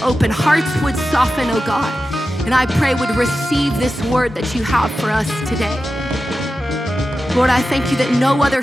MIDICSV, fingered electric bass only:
0, 0, Header, 1, 2, 480
1, 0, Start_track
1, 0, Tempo, 575264
1, 71, Time_signature, 4, 2, 24, 8
1, 7157, End_track
2, 0, Start_track
2, 0, Title_t, "Fingered electric bass"
2, 0, Program_c, 0, 33
2, 78, Note_on_c, 0, 39, 100
2, 202, Note_off_c, 0, 39, 0
2, 319, Note_on_c, 0, 51, 95
2, 670, Note_off_c, 0, 51, 0
2, 698, Note_on_c, 0, 37, 78
2, 793, Note_off_c, 0, 37, 0
2, 798, Note_on_c, 0, 39, 85
2, 1023, Note_off_c, 0, 39, 0
2, 1039, Note_on_c, 0, 34, 99
2, 1263, Note_off_c, 0, 34, 0
2, 1648, Note_on_c, 0, 37, 90
2, 1748, Note_off_c, 0, 37, 0
2, 1888, Note_on_c, 0, 42, 81
2, 1989, Note_off_c, 0, 42, 0
2, 2001, Note_on_c, 0, 37, 110
2, 2225, Note_off_c, 0, 37, 0
2, 2239, Note_on_c, 0, 41, 102
2, 2464, Note_off_c, 0, 41, 0
2, 2615, Note_on_c, 0, 37, 77
2, 2713, Note_off_c, 0, 37, 0
2, 2727, Note_on_c, 0, 49, 86
2, 2849, Note_off_c, 0, 49, 0
2, 2956, Note_on_c, 0, 49, 98
2, 3183, Note_off_c, 0, 49, 0
2, 3336, Note_on_c, 0, 34, 93
2, 3561, Note_off_c, 0, 34, 0
2, 3684, Note_on_c, 0, 37, 94
2, 3804, Note_off_c, 0, 37, 0
2, 3920, Note_on_c, 0, 39, 117
2, 4046, Note_off_c, 0, 39, 0
2, 4154, Note_on_c, 0, 51, 90
2, 4509, Note_off_c, 0, 51, 0
2, 4534, Note_on_c, 0, 37, 93
2, 4632, Note_off_c, 0, 37, 0
2, 4638, Note_on_c, 0, 39, 86
2, 4862, Note_off_c, 0, 39, 0
2, 4867, Note_on_c, 0, 34, 92
2, 5098, Note_off_c, 0, 34, 0
2, 5483, Note_on_c, 0, 37, 88
2, 5586, Note_off_c, 0, 37, 0
2, 5725, Note_on_c, 0, 42, 85
2, 5827, Note_off_c, 0, 42, 0
2, 5839, Note_on_c, 0, 37, 105
2, 6064, Note_off_c, 0, 37, 0
2, 6072, Note_on_c, 0, 41, 101
2, 6300, Note_off_c, 0, 41, 0
2, 6451, Note_on_c, 0, 37, 84
2, 6544, Note_off_c, 0, 37, 0
2, 6549, Note_on_c, 0, 49, 91
2, 6678, Note_off_c, 0, 49, 0
2, 6789, Note_on_c, 0, 49, 116
2, 7017, Note_off_c, 0, 49, 0
2, 7157, End_track
0, 0, End_of_file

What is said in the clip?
open. Hearts would soften, oh God. And I pray would receive this word that you have for us today. Lord, I thank you that no other